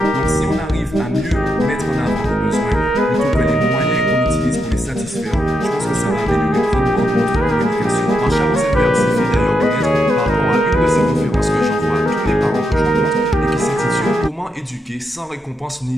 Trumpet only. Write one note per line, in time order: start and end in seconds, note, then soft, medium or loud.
0.00 0.68 G4 medium
1.34 1.57 D#4 medium
1.61 1.83 E4 medium
1.82 2.09 D#4 medium
2.08 2.26 E4 medium
2.25 2.54 D#4 medium
2.53 2.76 E4 medium
2.75 3.00 D#4 medium
2.99 3.16 G#4 medium
3.19 3.35 A#4 medium
3.36 4.94 A#4 loud
5.31 5.41 E4 medium
5.39 5.66 D#4 medium
5.65 5.87 E4 medium
5.86 6.13 G4 medium
6.11 6.29 E4 medium
6.31 6.59 D#4 medium
6.58 6.81 E4 medium
6.79 7.00 D#4 medium
7.03 7.42 D#4 medium
7.40 7.45 G4 medium
7.40 7.53 G#4 medium
7.52 7.63 G4 medium
7.65 7.82 E4 medium
7.84 8.11 D#4 medium
8.09 8.28 E4 medium
8.30 8.58 G4 medium
8.56 8.74 A#4 medium
8.74 9.15 G4 loud
9.15 9.37 G4 medium
9.35 9.62 G#4 medium
9.61 9.84 B4 medium
9.83 10.10 G#4 loud
10.10 10.30 G#4 medium
10.29 10.77 D#4 medium
10.76 11.13 G#4 medium
11.34 11.77 D#4 medium
11.80 12.08 D#4 medium
12.07 12.28 G4 medium
12.27 12.53 D#4 medium
12.53 12.71 D#4 medium
12.73 13.32 D#4 medium
13.32 13.55 D#4 medium
13.56 13.78 E4 medium
13.77 14.03 G4 medium
14.02 14.18 E4 medium
14.19 14.30 D#4 medium